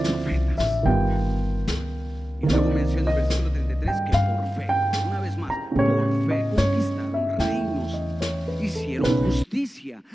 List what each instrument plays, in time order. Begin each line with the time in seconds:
Already playing: upright bass D2, grand piano D3 F3 C4 E4 C5 D5
0.04 snare, hi-hat pedal
0.31 upright bass C2
0.58 upright bass A1, grand piano E5, snare
0.83 upright bass G1, grand piano D#3 G3 B3 G5, brush sweep
0.88 grand piano F4
1.68 upright bass C#2, snare, hi-hat pedal
2.43 grand piano D#3 A#3
2.48 upright bass C2, grand piano C4, brush sweep, snare
2.53 grand piano D#4 D5
3.07 grand piano D#5
3.30 snare, hi-hat pedal
3.84 upright bass G2, grand piano G5
4.12 upright bass G2, grand piano F5, brush sweep, snare
4.69 grand piano G5
4.93 snare, hi-hat pedal
5.48 grand piano A#5, muted upright bass stroke
5.72 upright bass A2, grand piano C#3 A3 B3, brush sweep
5.77 grand piano G4 C#5
6.31 grand piano D#5
6.58 upright bass G2, grand piano C#5, snare, hi-hat pedal
7.14 grand piano E5
7.38 upright bass E2, grand piano A3 E4 G5, brush sweep, snare
7.94 grand piano D#5
8.21 grand piano C#5, snare, hi-hat pedal
8.48 grand piano B4
8.75 grand piano A4
8.99 grand piano C#3 C#4
9.03 upright bass B1, grand piano B3 B4, brush sweep, snare
9.10 grand piano D#4